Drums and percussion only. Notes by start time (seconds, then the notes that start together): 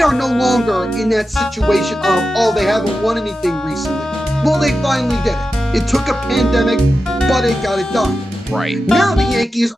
0.08 kick, open hi-hat
0.50 open hi-hat
0.92 closed hi-hat
1.20 open hi-hat
1.33 kick, open hi-hat
1.61 kick
1.75 closed hi-hat
2.02 open hi-hat
2.17 closed hi-hat
2.44 open hi-hat
2.58 kick, open hi-hat
2.86 snare, ride
3.29 open hi-hat
3.43 closed hi-hat
3.70 open hi-hat
3.84 kick, ride
4.12 snare
4.26 kick, hi-hat pedal, ride
4.54 ride
4.68 kick, hi-hat pedal, ride
4.96 ride
5.10 kick, ride
5.52 kick, hi-hat pedal, ride
5.80 ride
5.94 kick, hi-hat pedal, ride
6.22 ride
6.36 kick, ride
6.79 kick, hi-hat pedal, ride
7.06 ride
7.21 kick, hi-hat pedal, ride
7.48 snare, ride
7.77 snare
7.90 snare
8.04 kick, hi-hat pedal, ride
8.18 snare
8.32 snare, ride
8.46 kick, ride
8.89 kick, ride
9.16 kick
9.31 kick, hi-hat pedal, ride